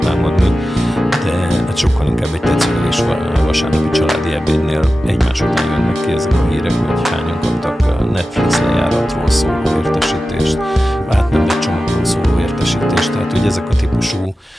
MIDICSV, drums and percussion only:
0, 0, Header, 1, 2, 480
1, 0, Start_track
1, 0, Key_signature, -3, "major"
1, 0, Tempo, 740741
1, 254, Time_signature, 4, 2, 24, 8
1, 9240, End_track
2, 0, Start_track
2, 0, Title_t, "Drums"
2, 13, Note_on_c, 9, 42, 71
2, 78, Note_off_c, 9, 42, 0
2, 250, Note_on_c, 9, 36, 103
2, 258, Note_on_c, 9, 42, 86
2, 314, Note_off_c, 9, 36, 0
2, 323, Note_off_c, 9, 42, 0
2, 497, Note_on_c, 9, 42, 75
2, 562, Note_off_c, 9, 42, 0
2, 733, Note_on_c, 9, 39, 104
2, 735, Note_on_c, 9, 42, 76
2, 798, Note_off_c, 9, 39, 0
2, 800, Note_off_c, 9, 42, 0
2, 976, Note_on_c, 9, 42, 78
2, 1041, Note_off_c, 9, 42, 0
2, 1210, Note_on_c, 9, 36, 114
2, 1216, Note_on_c, 9, 42, 85
2, 1275, Note_off_c, 9, 36, 0
2, 1281, Note_off_c, 9, 42, 0
2, 1456, Note_on_c, 9, 42, 76
2, 1521, Note_off_c, 9, 42, 0
2, 1694, Note_on_c, 9, 42, 81
2, 1697, Note_on_c, 9, 39, 105
2, 1759, Note_off_c, 9, 42, 0
2, 1762, Note_off_c, 9, 39, 0
2, 1933, Note_on_c, 9, 42, 68
2, 1998, Note_off_c, 9, 42, 0
2, 2177, Note_on_c, 9, 42, 80
2, 2178, Note_on_c, 9, 36, 102
2, 2241, Note_off_c, 9, 42, 0
2, 2242, Note_off_c, 9, 36, 0
2, 2415, Note_on_c, 9, 42, 82
2, 2480, Note_off_c, 9, 42, 0
2, 2653, Note_on_c, 9, 42, 94
2, 2655, Note_on_c, 9, 39, 107
2, 2718, Note_off_c, 9, 42, 0
2, 2720, Note_off_c, 9, 39, 0
2, 2894, Note_on_c, 9, 42, 75
2, 2958, Note_off_c, 9, 42, 0
2, 3131, Note_on_c, 9, 42, 73
2, 3133, Note_on_c, 9, 36, 124
2, 3196, Note_off_c, 9, 42, 0
2, 3197, Note_off_c, 9, 36, 0
2, 3373, Note_on_c, 9, 42, 78
2, 3375, Note_on_c, 9, 36, 95
2, 3378, Note_on_c, 9, 39, 51
2, 3438, Note_off_c, 9, 42, 0
2, 3440, Note_off_c, 9, 36, 0
2, 3443, Note_off_c, 9, 39, 0
2, 3615, Note_on_c, 9, 42, 86
2, 3616, Note_on_c, 9, 39, 110
2, 3680, Note_off_c, 9, 42, 0
2, 3681, Note_off_c, 9, 39, 0
2, 3858, Note_on_c, 9, 42, 76
2, 3923, Note_off_c, 9, 42, 0
2, 4091, Note_on_c, 9, 36, 111
2, 4098, Note_on_c, 9, 42, 85
2, 4156, Note_off_c, 9, 36, 0
2, 4163, Note_off_c, 9, 42, 0
2, 4340, Note_on_c, 9, 42, 76
2, 4404, Note_off_c, 9, 42, 0
2, 4574, Note_on_c, 9, 39, 122
2, 4577, Note_on_c, 9, 42, 82
2, 4639, Note_off_c, 9, 39, 0
2, 4642, Note_off_c, 9, 42, 0
2, 4816, Note_on_c, 9, 42, 76
2, 4880, Note_off_c, 9, 42, 0
2, 5054, Note_on_c, 9, 36, 118
2, 5058, Note_on_c, 9, 42, 80
2, 5118, Note_off_c, 9, 36, 0
2, 5122, Note_off_c, 9, 42, 0
2, 5295, Note_on_c, 9, 42, 81
2, 5360, Note_off_c, 9, 42, 0
2, 5533, Note_on_c, 9, 42, 89
2, 5534, Note_on_c, 9, 39, 119
2, 5598, Note_off_c, 9, 39, 0
2, 5598, Note_off_c, 9, 42, 0
2, 5774, Note_on_c, 9, 42, 76
2, 5839, Note_off_c, 9, 42, 0
2, 6011, Note_on_c, 9, 36, 110
2, 6011, Note_on_c, 9, 42, 83
2, 6076, Note_off_c, 9, 36, 0
2, 6076, Note_off_c, 9, 42, 0
2, 6259, Note_on_c, 9, 42, 72
2, 6324, Note_off_c, 9, 42, 0
2, 6497, Note_on_c, 9, 39, 120
2, 6497, Note_on_c, 9, 42, 83
2, 6562, Note_off_c, 9, 39, 0
2, 6562, Note_off_c, 9, 42, 0
2, 6738, Note_on_c, 9, 42, 69
2, 6802, Note_off_c, 9, 42, 0
2, 6972, Note_on_c, 9, 42, 91
2, 6974, Note_on_c, 9, 36, 113
2, 7037, Note_off_c, 9, 42, 0
2, 7039, Note_off_c, 9, 36, 0
2, 7206, Note_on_c, 9, 42, 73
2, 7216, Note_on_c, 9, 36, 112
2, 7271, Note_off_c, 9, 42, 0
2, 7281, Note_off_c, 9, 36, 0
2, 7454, Note_on_c, 9, 42, 88
2, 7457, Note_on_c, 9, 39, 114
2, 7519, Note_off_c, 9, 42, 0
2, 7522, Note_off_c, 9, 39, 0
2, 7695, Note_on_c, 9, 42, 85
2, 7760, Note_off_c, 9, 42, 0
2, 7933, Note_on_c, 9, 42, 81
2, 7937, Note_on_c, 9, 36, 120
2, 7998, Note_off_c, 9, 42, 0
2, 8002, Note_off_c, 9, 36, 0
2, 8169, Note_on_c, 9, 42, 77
2, 8233, Note_off_c, 9, 42, 0
2, 8411, Note_on_c, 9, 39, 119
2, 8416, Note_on_c, 9, 42, 94
2, 8475, Note_off_c, 9, 39, 0
2, 8481, Note_off_c, 9, 42, 0
2, 8654, Note_on_c, 9, 42, 75
2, 8719, Note_off_c, 9, 42, 0
2, 8894, Note_on_c, 9, 36, 125
2, 8896, Note_on_c, 9, 42, 87
2, 8959, Note_off_c, 9, 36, 0
2, 8960, Note_off_c, 9, 42, 0
2, 9130, Note_on_c, 9, 42, 72
2, 9194, Note_off_c, 9, 42, 0
2, 9240, End_track
0, 0, End_of_file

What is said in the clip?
támadni, de hát sokkal inkább egy tetszőleges vasárnapi családi ebédnél egymás után jönnek ki ezek a hmm. hírek, hogy hányan kaptak Netflix lejáratról szóló értesítést, át nem vett csomagról szóló értesítést, tehát hogy ezek a típusú